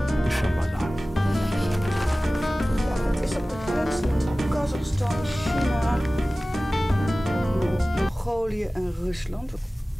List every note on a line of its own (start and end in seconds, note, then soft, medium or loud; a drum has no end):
0.00 0.56 C2 medium
0.00 0.11 D4 medium
0.08 0.15 D#3 medium
0.08 0.15 G3 medium
0.08 0.15 A#3 medium
0.08 0.15 D4 medium
0.08 0.81 D#4 medium
0.08 high bongo medium
0.08 high conga soft
0.08 maracas medium
0.17 0.61 D#3 medium
0.17 0.61 G3 medium
0.17 0.62 A#3 medium
0.17 0.62 F4 medium
0.26 high conga soft
0.26 high timbale medium
0.26 maracas soft
0.44 high bongo medium
0.44 high conga medium
0.44 high timbale medium
0.44 maracas soft
0.62 0.96 G2 medium
0.62 high bongo soft
0.62 maracas medium
0.80 1.12 D#3 medium
0.80 1.12 G3 medium
0.80 1.12 A#3 medium
0.80 1.12 F4 medium
0.80 high bongo medium
0.80 high conga soft
0.80 high timbale medium
0.80 maracas medium
0.98 1.15 F2 medium
0.98 high bongo soft
0.98 high conga soft
0.98 high timbale medium
0.98 maracas soft
1.16 2.00 G2 loud
1.16 1.33 G4 medium
1.16 high bongo medium
1.16 low bongo medium
1.16 high conga medium
1.16 low timbale medium
1.16 maracas soft
1.25 1.44 D#3 medium
1.25 1.44 G3 medium
1.25 1.44 A#3 medium
1.25 1.44 D4 medium
1.34 1.54 E4 medium
1.34 high bongo soft
1.34 high conga medium
1.34 maracas medium
1.52 1.58 F3 medium
1.52 1.58 A3 medium
1.52 1.58 A#3 medium
1.52 1.59 D4 medium
1.52 1.66 F4 medium
1.52 high bongo medium
1.52 high conga soft
1.52 high timbale medium
1.52 maracas medium
1.61 2.05 F3 medium
1.61 2.05 A3 medium
1.61 2.05 A#3 medium
1.61 1.78 D#4 medium
1.61 2.05 F4 medium
1.70 high conga soft
1.70 maracas soft
1.77 1.90 F4 medium
1.88 2.06 G4 medium
1.88 high bongo medium
1.88 high conga medium
1.88 high timbale medium
1.88 maracas soft
2.06 2.56 D2 medium
2.06 2.26 D#4 medium
2.06 maracas medium
2.23 2.55 F3 medium
2.23 2.55 A3 medium
2.23 2.55 A#3 medium
2.23 2.55 D4 medium
2.23 2.42 D4 medium
2.23 high bongo medium
2.23 high conga soft
2.23 low conga medium
2.23 high timbale medium
2.23 maracas medium
2.42 2.62 D#4 loud
2.42 high conga soft
2.42 low conga medium
2.42 high timbale medium
2.42 maracas soft
2.60 3.44 G1 medium
2.60 2.77 C4 medium
2.60 high bongo medium
2.60 low bongo medium
2.60 high conga medium
2.60 high timbale medium
2.60 maracas soft
2.68 2.87 F3 medium
2.68 2.87 A3 medium
2.68 2.88 A#3 medium
2.68 2.88 D4 medium
2.78 2.97 B3 medium
2.78 high conga medium
2.78 high timbale medium
2.78 maracas medium
2.95 3.02 F3 medium
2.95 3.02 A3 medium
2.95 3.02 A#3 medium
2.95 3.13 A#3 medium
2.95 3.02 F4 medium
2.95 high bongo medium
2.95 high conga soft
2.95 maracas medium
3.04 3.48 F3 medium
3.04 3.48 A3 medium
3.04 3.49 A#3 medium
3.04 3.49 D4 medium
3.13 3.33 D3 medium
3.13 high conga soft
3.13 high timbale medium
3.13 maracas soft
3.31 3.51 F3 medium
3.31 high bongo medium
3.31 high conga medium
3.31 high timbale medium
3.31 maracas soft
3.49 3.99 D2 medium
3.49 3.69 A3 medium
3.49 high bongo soft
3.49 maracas medium
3.67 3.99 F3 medium
3.67 3.99 A3 medium
3.67 3.99 A#3 medium
3.67 3.85 A#3 medium
3.67 3.99 F4 medium
3.67 high bongo medium
3.67 high conga soft
3.67 high timbale medium
3.67 maracas medium
3.85 3.96 D3 medium
3.85 high bongo soft
3.85 high conga soft
3.85 maracas soft
3.92 high timbale medium
4.03 4.87 C2 medium
4.03 high bongo medium
4.03 low bongo medium
4.03 high conga medium
4.03 maracas soft
4.11 4.31 F3 medium
4.11 4.31 A3 medium
4.11 4.31 A#3 medium
4.11 4.31 D4 medium
4.21 high bongo soft
4.21 high conga medium
4.21 maracas medium
4.27 low timbale medium
4.39 4.45 D#3 loud
4.39 4.45 G3 medium
4.39 4.45 A#3 medium
4.39 4.45 D4 loud
4.39 high bongo medium
4.39 high timbale loud
4.39 maracas medium
4.47 4.92 D#3 medium
4.47 4.92 G3 medium
4.47 4.92 A#3 medium
4.47 4.92 D4 medium
4.56 high conga soft
4.56 maracas soft
4.74 high bongo medium
4.74 high conga medium
4.74 high timbale medium
4.74 maracas soft
4.92 5.43 G2 medium
4.92 high conga soft
4.92 maracas medium
5.10 5.42 D#3 medium
5.10 5.42 G3 medium
5.10 5.42 A#3 medium
5.10 5.42 D4 medium
5.10 5.24 D#4 medium
5.10 high bongo medium
5.10 high conga soft
5.10 low conga medium
5.10 high timbale medium
5.10 maracas medium
5.23 5.37 D4 medium
5.28 high conga soft
5.28 high timbale medium
5.28 maracas soft
5.35 5.49 D#4 medium
5.46 6.30 C2 medium
5.46 5.64 F4 loud
5.46 high bongo medium
5.46 low bongo medium
5.46 high conga medium
5.46 high timbale medium
5.46 low timbale medium
5.46 maracas soft
5.55 5.74 D#3 medium
5.55 5.74 G3 medium
5.55 5.74 A#3 medium
5.55 5.75 D4 medium
5.64 5.84 D4 loud
5.64 high conga medium
5.64 high timbale medium
5.64 maracas medium
5.82 5.89 D#3 medium
5.82 5.89 G3 medium
5.82 5.89 A#3 medium
5.82 5.89 C4 medium
5.82 6.02 C4 medium
5.82 high bongo medium
5.82 maracas medium
5.91 6.35 D#3 medium
5.91 6.35 G3 medium
5.91 6.35 A#3 medium
5.91 6.36 D4 medium
6.00 6.21 D4 medium
6.00 high timbale medium
6.00 maracas soft
6.18 6.38 F4 medium
6.18 high bongo medium
6.18 high conga medium
6.18 high timbale medium
6.18 maracas soft
6.36 6.69 D#2 medium
6.36 6.56 F#4 medium
6.36 high bongo soft
6.36 maracas medium
6.53 6.85 D#3 medium
6.53 6.85 G3 medium
6.53 6.86 A#3 medium
6.53 6.86 D4 medium
6.53 6.72 G4 medium
6.53 high bongo medium
6.53 high conga soft
6.53 high timbale medium
6.53 maracas medium
6.72 6.89 F2 medium
6.72 6.92 A4 loud
6.72 high bongo soft
6.72 high conga soft
6.72 high timbale medium
6.72 maracas soft
6.89 7.74 G2 loud
6.89 7.07 G4 loud
6.89 high bongo medium
6.89 low bongo medium
6.89 high conga medium
6.89 low timbale medium
6.89 maracas soft
6.99 7.18 D#3 medium
6.99 7.18 G3 medium
6.99 7.18 A#3 medium
6.99 7.18 D4 medium
7.08 7.28 E4 loud
7.08 high bongo soft
7.08 high conga medium
7.08 maracas medium
7.26 7.32 F3 medium
7.26 7.32 A3 medium
7.26 7.32 A#3 medium
7.26 7.32 D4 medium
7.26 7.46 F4 loud
7.26 high bongo medium
7.26 high conga soft
7.26 high timbale loud
7.26 maracas medium
7.34 7.79 F3 medium
7.34 7.79 A3 medium
7.34 7.79 A#3 medium
7.34 7.79 C4 medium
7.44 7.63 A3 medium
7.44 maracas soft
7.62 7.79 D4 medium
7.62 high bongo medium
7.62 high conga medium
7.62 high timbale medium
7.62 maracas soft
7.79 8.09 D2 medium
7.79 8.00 F4 medium
7.79 high conga soft
7.79 maracas medium
7.97 8.09 F3 medium
7.97 8.09 A3 medium
7.97 8.09 A#3 medium
7.97 8.09 C4 medium
7.97 8.09 G4 loud
7.97 high bongo medium
7.97 high conga soft
7.97 low conga medium
7.97 high timbale medium
7.97 maracas medium